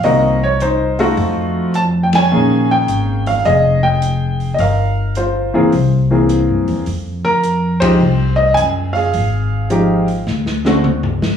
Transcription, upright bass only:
X:1
M:4/4
L:1/8
Q:"Swing" 1/4=106
K:Fm
V:1 name="Upright bass" clef=bass
C,,4 F,,4 | B,,,2 A,,,2 F,,,4 | G,,,3 D,, C,,2- (3C,, G,, =E,, | F,,4 C,,2 _G,,2 |
A,,,4 =D,,3 A,,, |]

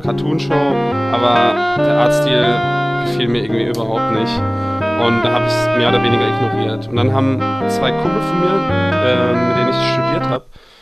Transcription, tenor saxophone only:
X:1
M:4/4
L:1/8
Q:1/4=139
K:Dblyd
V:1 name="Tenor saxophone"
z2 D B, C2 E F | =D3 F4 z | z2 C B, C2 E F | E3 G4 z |
z2 C B,2 C3 | D E2 _F4 C |]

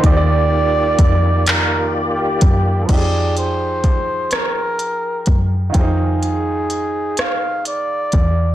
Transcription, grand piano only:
X:1
M:6/8
L:1/8
Q:3/8=42
K:Fdor
V:1 name="Grand piano"
[E,EGcd]6 | [F,EGA]6 | [E,EFAcg]6 |]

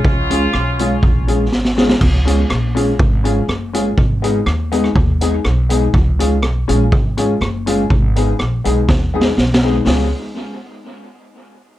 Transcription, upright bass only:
X:1
M:4/4
L:1/8
Q:1/4=122
K:Dbmix
V:1 name="Upright bass" clef=bass
D,,2 C,,2 B,,,2 A,,,2 | D,,2 B,,,2 A,,,2 G,,,2 | A,,,2 E,,2 E,,2 C,,2 | D,,2 C,, B,,, A,,,2 G,,,2 |
A,,,2 B,,, C,, E,,2 C,,2 | D,, z6 z |]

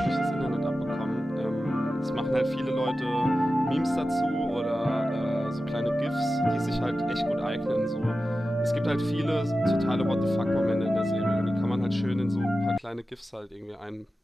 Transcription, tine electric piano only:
X:1
M:4/4
L:1/8
Q:"Swing 16ths" 1/4=75
K:Dm
V:1 name="Tine electric piano"
[F,CDA]8 | [F,CDA]8 | [F,B,DA]6 [F,B,DA]2 | [E,A,^CG]8 |]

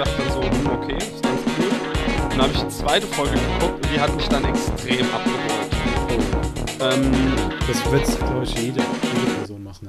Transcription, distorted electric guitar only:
X:1
M:4/4
L:1/16
Q:1/4=127
K:Ebm
V:1 name="Distorted electric guitar" clef=bass
E, D z A, z6 B, z E, G, G, z | E, D z A, z6 B, z E, G, G, z | E, D z A, z6 G, G, G, E, E, z | E, D z A, z6 B, z E, G, G, z |
E, D z A, z6 B, z E, G, G, z |]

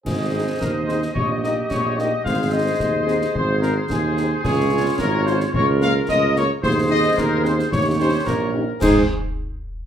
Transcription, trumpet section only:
X:1
M:2/4
L:1/8
Q:1/4=110
K:Ab
V:1 name="Trumpet section"
A2 B c | d e d e | f e3 | c B A2 |
A2 B c | d f e d | c e B c | d c B2 |
A z3 |]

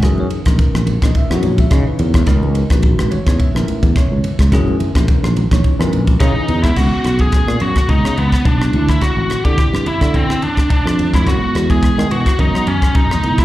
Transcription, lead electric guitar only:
X:1
M:4/4
L:1/16
Q:"Swing 16ths" 1/4=107
K:C#dor
V:1 name="Lead electric guitar"
z16 | z16 | z12 D3 E | F3 G3 F2 D2 B,2 =D3 E |
F3 =G3 E2 =C2 =D2 D3 E | F3 G3 F2 D2 C2 D3 E |]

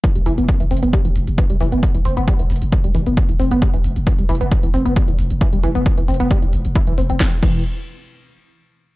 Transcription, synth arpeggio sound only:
X:1
M:4/4
L:1/16
Q:1/4=134
K:Em
V:1 name="Synth arpeggio sound" clef=bass
E, G, E, B, z E, C B, G, E, z2 E, G, E, B, | z E, C B, G, E, z2 E, G, E, B, z E, C B, | G, E, z2 E, G, E, B, z E, C B, G, E, z2 | E, G, E, B, z E, C B, G, E, z2 E E, C C |
E, z E,2 z12 |]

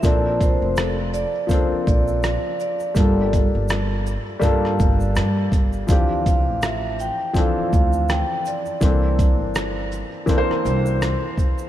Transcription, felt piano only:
X:1
M:4/4
L:1/8
Q:"Swing 16ths" 1/4=82
K:Dm
V:1 name="Felt piano"
[F,B,CDA]3 z [F,B,CDA]3 z | [G,B,DFA]3 z [G,B,DFA]3 z | [E,F,CDG]3 z [E,F,CDA]3 z | [E,B,CDA]3 z [E,B,CDBc]3 z |]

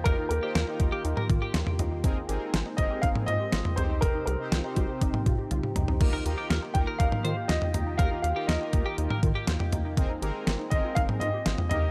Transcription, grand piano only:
X:1
M:4/4
L:1/8
Q:1/4=121
K:Eb
V:1 name="Grand piano"
B B4 z3 | z3 e f e2 c | B B4 z3 | z3 g f2 e2 |
f f e4- e z | z3 e f e2 e |]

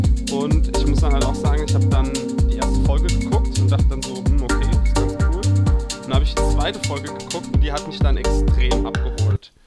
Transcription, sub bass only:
X:1
M:4/4
L:1/8
Q:"Swing 16ths" 1/4=128
K:Gm
V:1 name="Sub bass" clef=bass
G,,, z F,,, G,,,2 z2 G,, | G,,, z F,,, G,,,2 z2 G,, | G,,, z F,,, G,,,2 z2 G,, | G,,, z F,,, G,,, z4 |
G,,, z F,,, G,,,2 z2 G,, |]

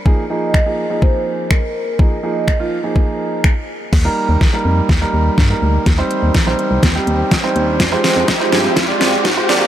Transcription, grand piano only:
X:1
M:4/4
L:1/16
Q:1/4=124
K:Eb
V:1 name="Grand piano"
[F,B,EA] z [F,B,EA]2 z [F,B,EA] z [F,B,EA]4- [F,B,EA] z4 | [F,B,EA] z [F,B,EA]2 z [F,B,EF] z [F,B,EA]4- [F,B,EA] z4 | z [G,B,EB]3 z [G,B,EB]3 z [G,B,EB]3 z [G,B,EB]3 | z [G,CEc]3 z [G,CEc]3 z [G,CEG]3 z [G,CEc]3 |
z [A,FGc]3 z [A,FGc]3 z [A,FGd]3 z [A,FGc] [B,FAd]2 |]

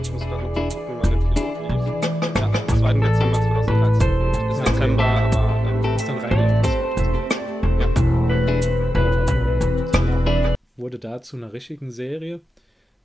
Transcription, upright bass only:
X:1
M:4/4
L:1/8
Q:"Swing 16ths" 1/4=91
K:Am
V:1 name="Upright bass" clef=bass
E,,,2 z E,,, z B,,, z ^G,,, | A,,,3 A,,, E,,, A,,, A,,,2- | A,,,2 z A,,, z E,,, z E,,, | E,,,3 E,,, B,,, E,,, E,,,2 |]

